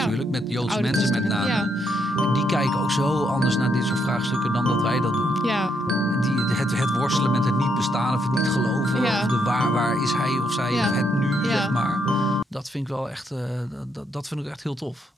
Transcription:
Already playing: tine electric piano D3 F3 A3 D4 F4
0.92 tine electric piano A#2 F3 G3 A3, glockenspiel G6
0.97 tine electric piano D4
1.42 glockenspiel F6
1.87 glockenspiel D6
2.16 tine electric piano C3 D#3 G3 A#3, glockenspiel C6
2.21 tine electric piano D4
2.67 glockenspiel A#5
3.38 tine electric piano C3 F3 G3 A#3
3.42 tine electric piano D#4, glockenspiel G6
3.91 glockenspiel F6
4.34 glockenspiel D6
4.64 tine electric piano D3 F3 A3, glockenspiel C6
4.68 tine electric piano D4 F4
5.14 glockenspiel D6
5.87 tine electric piano A#2 F3 G3, glockenspiel G6
5.91 tine electric piano A3 D4
6.38 glockenspiel F6
6.82 glockenspiel D6
7.11 tine electric piano C3 D#3 G3, glockenspiel C6
7.15 tine electric piano A#3 D4
7.62 glockenspiel A#5
8.33 tine electric piano C3 F3 G3
8.37 tine electric piano A#3 D#4, glockenspiel G6
8.85 glockenspiel F6
9.30 glockenspiel D6
9.59 tine electric piano D3 F3 A3, glockenspiel C6
9.63 tine electric piano D4 F4
10.08 glockenspiel D6
10.81 tine electric piano A#2 F3 G3, glockenspiel G6
10.85 tine electric piano A3 D4
11.32 glockenspiel F6
11.76 glockenspiel D6
12.05 tine electric piano C3 D#3 G3 A#3, glockenspiel C6
12.11 tine electric piano D4

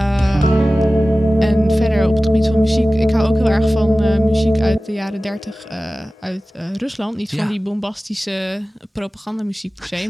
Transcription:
Already playing: tonewheel organ B1
0.19 kick, crash
0.34 hollow-body jazz guitar D3
0.41 tonewheel organ D2 A3, hollow-body jazz guitar F#3, kick, crash
0.52 hollow-body jazz guitar A3
0.59 hollow-body jazz guitar C#4
0.85 cymbal swell

